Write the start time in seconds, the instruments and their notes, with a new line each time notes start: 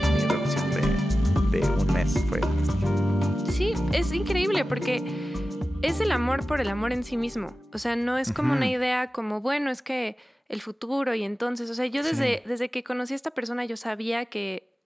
Already playing: ambient pad D3 A3 C4 G4, electric slide guitar D5
0.03 sub bass D2, kalimba D3, darbuka tek, shaker
0.19 open hi-hat, shaker
0.30 kalimba F4, snare, open hi-hat, shaker
0.45 open hi-hat, darbuka ka, darbuka dum
0.56 kalimba D3, darbuka tek, shaker
0.71 open hi-hat, darbuka tek, darbuka dum, shaker
0.83 sub bass D1, kalimba G3, open hi-hat, shaker
0.99 open hi-hat, darbuka ka
1.10 sub bass A1, shaker
1.25 sub bass G2, open hi-hat, darbuka ka, darbuka tek, shaker
1.36 sub bass G1, ambient pad F3 A#3 D4 G4, kalimba G3, kick, shaker
1.62 sub bass G1, tine electric piano G3 F4 A#4, darbuka ka, darbuka tek, darbuka dum, shaker
1.79 shaker
1.89 kalimba D3, shaker
2.16 sub bass G1, kalimba F4, kick, darbuka tek, shaker
2.33 shaker
2.42 sub bass D2, kalimba D3, snare, shaker
2.58 darbuka ka, darbuka tek
2.69 sub bass G2, kalimba G3, kick, darbuka tek, shaker
2.82 tine electric piano G3 F4, darbuka ka, darbuka dum, shaker
2.87 tine electric piano A#4
2.97 shaker
3.10 darbuka ka
3.22 kalimba D3, darbuka tek, shaker
3.39 shaker
3.48 sub bass A#1, kalimba F4, ambient pad A#4, kick, shaker
3.74 sub bass A#1, kalimba D3, tine electric piano F3 D4 A#4, darbuka ka, darbuka tek, darbuka dum, shaker
3.91 kick, shaker
4.02 kalimba G3, shaker
4.28 sub bass A#1, darbuka tek, shaker
4.45 shaker
4.55 kalimba D3, snare, shaker
4.70 darbuka ka, darbuka dum
4.79 tine electric piano F3 D4 A#4, kalimba F4, darbuka tek, shaker
4.98 shaker
5.08 kalimba D3, shaker
5.23 darbuka ka
5.34 sub bass G1, kalimba G3, shaker
5.49 darbuka tek, shaker
5.61 sub bass D#2, ambient pad A#3 D4 G4, kick, shaker
5.87 sub bass D#2, kalimba D3, tine electric piano D#3 D4 G4, shaker
6.04 shaker
6.14 kalimba F4, shaker
6.41 sub bass D#2, kalimba D3, kick, shaker
6.57 shaker
6.67 sub bass A#1, kalimba G3, snare, shaker
6.94 sub bass D#1, kick, shaker
7.09 tine electric piano D4 G4, shaker
7.20 kalimba D3, shaker
7.47 kalimba F4, shaker
7.63 shaker
7.73 sub bass D2, kalimba D3, ambient pad D3 A3 C4, kick, shaker
7.99 sub bass D2, tine electric piano D3 C4 G4, kalimba G3, shaker
8.16 kick, shaker
8.27 shaker
8.53 sub bass D2, kalimba D3, shaker
8.69 shaker
8.79 kalimba F4, snare, shaker
9.06 kalimba D3, kick, shaker
9.23 shaker
9.33 kalimba G3, shaker
9.59 sub bass C2, shaker
9.75 shaker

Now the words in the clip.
Mi relación de, de un mes fue fantástica. Sí, es increíble porque es el amor por el amor en sí mismo. O sea, no es como una idea como, bueno, es que el futuro y entonces, o sea, yo desde, desde que conocí a esta persona yo sabía que,